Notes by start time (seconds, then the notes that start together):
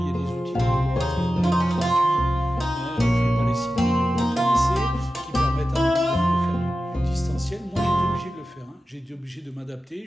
Already playing: F2 F3 F4
0.14 F4 G#4 C5
0.55 A#1 C3 F5
0.59 C4
0.77 C2
0.95 D#2 F4 G#4 C5 C#5
1.00 D#4
1.17 F2
1.36 F2 F3
1.44 F4
1.52 D#4
1.60 C#4
1.71 D#4
1.77 C4 F4
2.18 C2 F3
2.57 C4 D#4
2.97 A#1 A#3 C#4
3.37 A#3
3.76 F2 A#3 C4
4.15 A#3 D#4
4.36 F4
4.54 C2 C4
4.76 G4
4.94 C4
5.15 F4
5.34 C2 C4 G4
5.74 C4 E4
5.95 F4
6.13 F2 F3
6.54 C4
6.94 C2 F3
7.35 C4
7.75 F1 F2 C3 F3 G#3 C4 F4